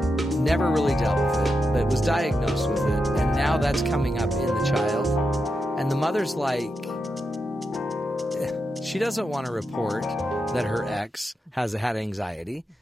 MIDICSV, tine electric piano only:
0, 0, Header, 1, 2, 480
1, 0, Start_track
1, 0, Tempo, 571429
1, 739, Time_signature, 4, 2, 24, 8
1, 9220, End_track
2, 0, Start_track
2, 0, Title_t, "Tine electric piano"
2, 0, Program_c, 0, 4
2, 0, Control_c, 0, 64, 127
2, 0, Note_on_c, 0, 53, 84
2, 0, Note_on_c, 0, 58, 77
2, 0, Note_on_c, 0, 63, 81
2, 0, Note_on_c, 0, 84, 90
2, 467, Note_off_c, 0, 53, 0
2, 472, Note_off_c, 0, 58, 0
2, 478, Note_off_c, 0, 63, 0
2, 483, Note_off_c, 0, 84, 0
2, 489, Note_on_c, 0, 53, 90
2, 496, Note_on_c, 0, 58, 84
2, 501, Note_on_c, 0, 63, 81
2, 506, Note_on_c, 0, 67, 101
2, 710, Note_off_c, 0, 53, 0
2, 713, Note_off_c, 0, 58, 0
2, 716, Note_off_c, 0, 63, 0
2, 718, Note_off_c, 0, 67, 0
2, 726, Note_on_c, 0, 53, 101
2, 736, Note_on_c, 0, 58, 82
2, 746, Note_on_c, 0, 63, 89
2, 750, Control_c, 0, 64, 0
2, 759, Note_on_c, 0, 79, 106
2, 919, Control_c, 0, 64, 127
2, 1908, Note_off_c, 0, 53, 0
2, 1913, Note_off_c, 0, 58, 0
2, 1918, Note_off_c, 0, 63, 0
2, 1925, Note_off_c, 0, 79, 0
2, 1926, Note_on_c, 0, 53, 72
2, 1941, Note_on_c, 0, 58, 70
2, 1950, Note_on_c, 0, 63, 69
2, 1961, Note_on_c, 0, 67, 84
2, 2628, Note_off_c, 0, 53, 0
2, 2636, Note_off_c, 0, 58, 0
2, 2640, Note_off_c, 0, 63, 0
2, 2643, Note_on_c, 0, 53, 86
2, 2646, Note_off_c, 0, 67, 0
2, 2653, Note_on_c, 0, 58, 79
2, 2666, Note_on_c, 0, 63, 82
2, 2677, Note_on_c, 0, 79, 96
2, 4307, Note_off_c, 0, 53, 0
2, 4312, Note_off_c, 0, 58, 0
2, 4318, Note_off_c, 0, 63, 0
2, 4324, Note_off_c, 0, 79, 0
2, 4334, Note_on_c, 0, 53, 92
2, 4339, Note_on_c, 0, 58, 81
2, 4344, Note_on_c, 0, 63, 82
2, 4350, Note_on_c, 0, 67, 97
2, 4549, Note_off_c, 0, 53, 0
2, 4554, Note_off_c, 0, 58, 0
2, 4557, Note_off_c, 0, 63, 0
2, 4559, Note_on_c, 0, 53, 74
2, 4560, Note_off_c, 0, 67, 0
2, 4572, Note_on_c, 0, 58, 73
2, 4582, Note_on_c, 0, 63, 67
2, 4589, Control_c, 0, 64, 0
2, 4593, Note_on_c, 0, 67, 85
2, 4745, Control_c, 0, 64, 127
2, 5745, Note_off_c, 0, 53, 0
2, 5751, Note_off_c, 0, 58, 0
2, 5756, Note_off_c, 0, 63, 0
2, 5759, Note_on_c, 0, 53, 67
2, 5762, Note_off_c, 0, 67, 0
2, 5773, Note_on_c, 0, 58, 59
2, 5783, Note_on_c, 0, 63, 54
2, 5795, Note_on_c, 0, 67, 70
2, 6465, Note_off_c, 0, 53, 0
2, 6472, Note_off_c, 0, 58, 0
2, 6477, Note_off_c, 0, 63, 0
2, 6483, Note_off_c, 0, 67, 0
2, 6485, Note_on_c, 0, 53, 74
2, 6495, Note_on_c, 0, 58, 65
2, 6506, Note_on_c, 0, 63, 72
2, 6517, Note_on_c, 0, 72, 82
2, 8147, Note_off_c, 0, 53, 0
2, 8153, Note_off_c, 0, 58, 0
2, 8158, Note_off_c, 0, 63, 0
2, 8164, Note_off_c, 0, 72, 0
2, 8171, Note_on_c, 0, 53, 80
2, 8176, Note_on_c, 0, 58, 68
2, 8183, Note_on_c, 0, 63, 70
2, 8188, Note_on_c, 0, 67, 84
2, 8391, Note_off_c, 0, 53, 0
2, 8393, Note_off_c, 0, 58, 0
2, 8396, Note_off_c, 0, 63, 0
2, 8399, Note_off_c, 0, 67, 0
2, 8400, Note_on_c, 0, 37, 79
2, 8408, Note_on_c, 0, 53, 75
2, 8417, Note_on_c, 0, 58, 72
2, 8427, Note_on_c, 0, 63, 73
2, 8429, Control_c, 0, 64, 0
2, 8435, Note_on_c, 0, 79, 86
2, 8578, Control_c, 0, 64, 127
2, 9220, Note_off_c, 0, 37, 0
2, 9220, Note_off_c, 0, 53, 0
2, 9220, Note_off_c, 0, 58, 0
2, 9220, Note_off_c, 0, 63, 0
2, 9220, Note_off_c, 0, 79, 0
2, 9220, End_track
0, 0, End_of_file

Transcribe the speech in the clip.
never really dealt with it, but was diagnosed with it, and now that's coming up in the child, and the mother's like, eh, she doesn't want to report that her ex has had anxiety.